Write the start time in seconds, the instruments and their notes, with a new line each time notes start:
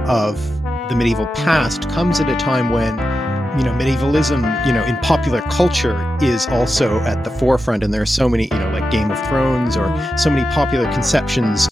Already playing: grand piano D3 F3 A3 F4, trombone C4
0.35 sub bass D2
0.64 trombone B3
0.94 sub bass A1
1.08 trombone A3
1.37 sub bass D3
1.52 sub bass G1, grand piano D3 G3 B3 D4, trombone B3
1.81 sub bass G1, trombone D4
2.10 grand piano D3 G3 B3 D4
2.68 sub bass B1
2.97 sub bass C2, grand piano C3 E3 G3 E4, trombone C4
3.27 sub bass G2
3.42 trombone B3
3.56 sub bass C2
3.85 sub bass D2, trombone C4
4.14 sub bass D2, grand piano D3 F3 A3 D4 F4, trombone D4
4.43 grand piano D3 F3 A3 D4 F4, trombone F4
4.58 sub bass A1
5.01 sub bass D2, trombone E4
5.31 trombone D4
5.45 sub bass D2
5.74 trombone B3
5.89 sub bass E2
6.18 trombone C4
6.47 sub bass A1, grand piano C3 E3 A3 C4 E4
6.76 grand piano C3 E3 A3 C4 E4
6.91 sub bass E2
7.35 sub bass A1
7.78 sub bass A1
8.22 sub bass C2
8.51 sub bass D2, grand piano D3 F3 A3 D4 F4
8.80 trombone D4
9.09 grand piano D3 F3 A3 D4 E4, trombone D4
9.24 sub bass A1
9.68 sub bass D2, trombone E4
9.97 trombone F4
10.11 sub bass D2
10.55 sub bass C2
10.84 sub bass G1, grand piano D3 G3 B3 D4 G4, trombone D4
11.06 trombone C4
11.13 trombone B3
11.42 grand piano D3 G3 B3 D4 G4
11.57 sub bass D2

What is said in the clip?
of the medieval past comes at a time when, you know, medievalism, you know, in popular culture is also at the forefront. And there are so many, you know, like Game of Thrones or mm-hmm. so many popular conceptions